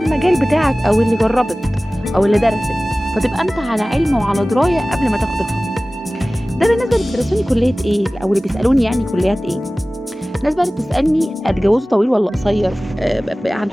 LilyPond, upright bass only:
\new Staff \with { instrumentName = "Upright bass" } { \clef bass \time 4/4 \key e \dorian \tempo 4 = 105 g,,8 g,,8 b,,8 g,,16 r4 g,,8. e,,16 r16 | a,,8 a,,8 cis,8 a,,16 r4 a,,8. g,,16 r16 | a,,8 a,,8 cis,8 a,,16 r4 a,,8. cis,16 r16 | d,8 d,8 fis,8 d,16 r4 d,8. g,,16 r16 |
r1 | e,,16 r4 r16 e,,4. r4 | }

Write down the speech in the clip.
المجال بتاعك أو اللي جربت أو اللي درست. فتبقى أنت على علم وعلى دراية قبل ما تاخد الخطوة. ده بالنسبة اللي بيدرسوني كلية إيه؟ أو اللي بيسألوني يعني كليات إيه؟ الناس بقى اللي بتسألني اتجوزه طويل ولا قصير؟ آه، عن